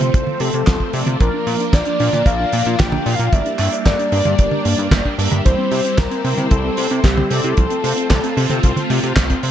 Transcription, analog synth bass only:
0.01 C3
0.14 C2
0.40 C3
0.54 C3
0.67 C2
0.94 C3
1.07 C3
1.21 A#1
1.47 A#2
1.73 A#1
2.00 A#2
2.13 A#2
2.26 A#1
2.53 A#2
2.66 A#2
2.80 A#1
3.06 A#2
3.19 A#2
3.33 G1
3.59 G2
3.86 G1
4.12 G2
4.25 G2
4.39 G1
4.65 G2
4.79 G2
4.91 G1
5.18 G2
5.32 G2
5.46 C2
5.72 C3
5.98 C2
6.25 C3
6.38 C3
6.51 C2
6.78 C3
6.91 C3
7.04 C2
7.31 C3
7.44 C3
7.58 C2
7.84 C3
8.11 C2
8.37 C3
8.50 C3
8.64 C2
8.90 C3
9.03 C3
9.16 C2
9.43 C3

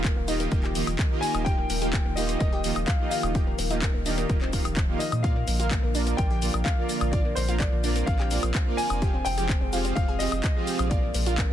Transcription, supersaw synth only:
0.28 D#3 A#3 D#4 F4 G4 D#5
0.52 D#3 A#3 D#4 F4 G4 D#5
0.75 D#3 A#3 D#4 F4 G4 D#5
1.11 D#3 A#3 D#4 F4 G4 D#5
1.46 D#3 A#3 D#4 F4 G4 D#5
1.82 D#3 A#3 D#4 F4 G4 F5
2.17 D#3 A#3 D#4 F4 G4 D#5
2.40 D#3 A#3 D#4 F4 G4 D#5
2.64 D#3 A#3 D#4 F4 G4 D#5
3.00 D#3 A#3 D#4 F4 G4 D#5
3.35 D#3 A#3 D#4 F4 G4 D#5
3.70 D#3 A#3 D#4 F4 G4 F5
4.06 D#3 A#3 D#4 F4 G4 D#5
4.29 D#3 A#3 D#4 F4 G4 D#5
4.53 D#3 A#3 D#4 F4 G4 F5
4.89 D#3 A#3 D#4 F4 G4 F5
5.24 A#3 F4 A#4 D5
5.59 A#3 F4 A#4 F5
5.95 A#3 F4 A#4 D5
6.18 A#3 F4 A#4 D5
6.42 A#3 F4 A#4 D5
6.78 A#3 F4 A#4 D5
7.13 A#3 F4 A#4 D5
7.48 A#3 F4 A#4 F5
7.84 A#3 F4 A#4 D5
8.07 A#3 F4 A#4 D5
8.31 A#3 F4 A#4 D5
8.67 A#3 F4 A#4 D5
9.02 F3 C4 F4 G4 G#4 F5
9.38 F3 C4 F4 G4 G#4 G5
9.73 F3 C4 F4 G4 G#4 F5
9.96 F3 C4 F4 G4 G#4 F5
10.20 F3 C4 F4 G4 G#4 F5
10.56 F3 C4 F4 G4 G#4 F5
10.91 A#3 F4 A#4 D5
11.26 A#3 F4 A#4 F5

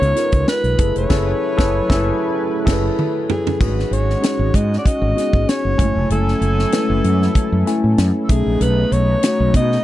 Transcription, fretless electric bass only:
0.02 C#2
0.33 C#2
0.64 B1
0.79 F#1
0.96 F1
1.10 F#1
1.59 F#1
1.90 F#1
2.67 F#1
3.60 G#1
3.91 G#1
4.39 G#1
4.54 G#2
5.02 G#1
5.34 G#1
5.65 F#1
5.79 F#1
5.95 F1
6.10 F#1
6.41 F#1
6.90 F#1
7.04 F#2
7.52 F#2
7.84 A2
7.98 F#2
8.29 B1
8.46 A#1
8.61 B1
8.92 B1
9.40 B1
9.54 B2

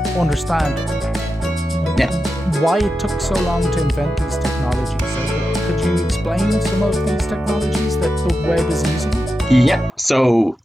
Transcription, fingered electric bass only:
Already playing: B1
0.32 G#1
0.60 A1
1.02 A1
1.42 E2
1.98 C#2
2.80 E1
3.21 E1
3.62 B1
4.18 C#2
4.73 G#1
5.00 A1
5.83 E2
6.10 A1
6.92 D2
7.20 D2
7.61 D2
8.58 D2
9.13 G#1
9.40 A1

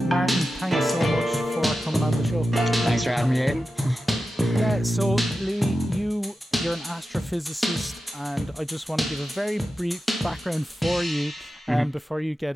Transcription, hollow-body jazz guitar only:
0.71 C3 A#3 E4 A4 D5
1.01 A#3 F4 A4 D5
2.53 A#3 F4 A4
2.57 F5

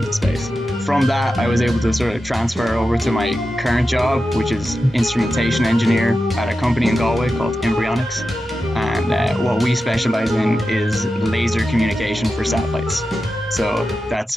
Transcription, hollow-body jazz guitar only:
0.36 G#3 C4 G4 A#4
1.35 F3 A3 D#4 F#4
3.01 A3 D4 F4
4.00 F3 C4 D#4 G#4
4.66 A#3 D4 G#4 B4
5.20 D#3 A#3 C4 G4
5.85 D#3 A#3 C4 G4
6.84 D#3 A#3 C#4 G4
7.30 D#3 A#3 C#4 G4
8.16 F3 C4 D#4
8.50 F3 C4 D#4
10.48 F3 C4 D#4 G#4
12.13 G#3 C#4 F4
12.46 D#3 A#3 C#4 G4
13.78 G#3 C4 G4 A#4

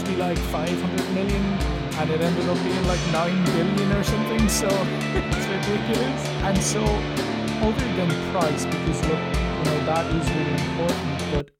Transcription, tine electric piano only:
Already playing: F2
0.35 F2
0.98 F2
1.29 D2
1.59 D3
1.90 F2
2.22 F2
2.83 D2
3.15 D2
3.47 D2
3.76 D2
4.08 D2
4.39 D2
4.70 D2
5.31 D2
5.62 C2
5.93 D2
6.24 D2
6.56 D2
6.86 D2
7.16 A2
7.46 D2
7.79 F2
8.10 F2
8.40 F2
8.72 F2
9.03 F2
9.34 F2
9.65 F2
10.27 F2
10.58 D2
10.89 F2
11.19 F2

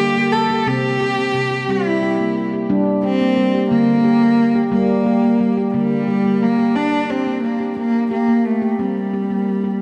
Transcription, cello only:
Already playing: G4
0.32 A4
0.67 G4
1.70 E4
3.04 C4
3.70 A#3
4.73 A#3
5.75 G3
6.43 A#3
6.75 D4
7.10 C4
7.44 A#3
7.79 A#3
8.12 A#3
8.45 A3
8.80 G3

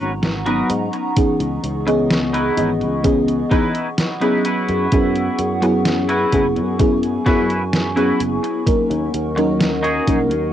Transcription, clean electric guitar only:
Already playing: F#4 A#4 B4 C#5
0.46 F#4 A#4 B4 D#5
0.93 muted clean electric guitar stroke
1.86 muted clean electric guitar stroke
2.10 muted clean electric guitar stroke
2.33 D#4 E4 B4
3.04 muted clean electric guitar stroke
3.51 D#4 E4 B4
4.21 D#4 E4 B4
4.45 E4 F#4 B4
5.62 muted clean electric guitar stroke
5.85 muted clean electric guitar stroke
6.09 E4 F#4 B4
6.79 muted clean electric guitar stroke
7.26 E4 F#4 B4
7.96 E4 F#4 B4
8.43 muted clean electric guitar stroke
9.36 muted clean electric guitar stroke
9.60 muted clean electric guitar stroke
9.83 D#4 F#4 G#4

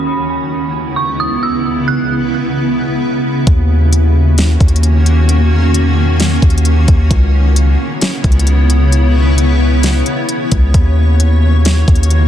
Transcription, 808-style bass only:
3.47 D#2
4.61 D#2
5.52 E2
6.42 D#2
6.88 D#2
7.11 C#2
8.24 C#2
10.52 C#2
10.74 D#2
11.88 D#2

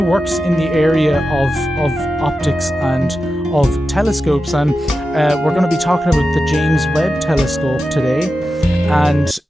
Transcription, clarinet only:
Already playing: D#5
1.15 G#5
1.55 G5
1.97 F5
2.39 D#5
4.91 F5
6.13 A#5
6.54 G#5
6.99 D#5
7.42 C#5
7.83 D#5
8.26 C5
8.68 C5
9.09 C#5

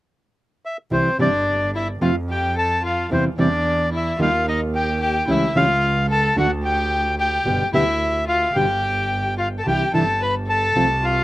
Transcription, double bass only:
0.91 C2
1.19 G1
2.00 F2
3.10 E2
3.37 E2
4.20 D#2
5.28 C#2
5.55 C#2
6.37 D2
7.46 G1
7.73 D2
8.56 G1
9.66 C2
9.94 G1
10.76 C2

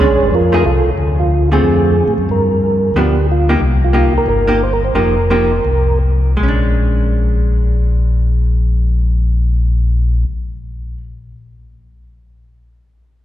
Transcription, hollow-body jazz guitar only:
0.00 G#3 C#4 D4
0.52 F3 A3 D#4 G#4
1.52 D3 A3 C4 F4
2.96 F3 B3 D4
3.49 A#3 D#4 G4
3.93 A#3 D#4 G4
4.47 A#3 D#4 G4
4.95 F3 A#3 D#4 G4
5.30 F3 A#3 D#4 G4
6.37 G#3
6.43 C#4
6.48 D4

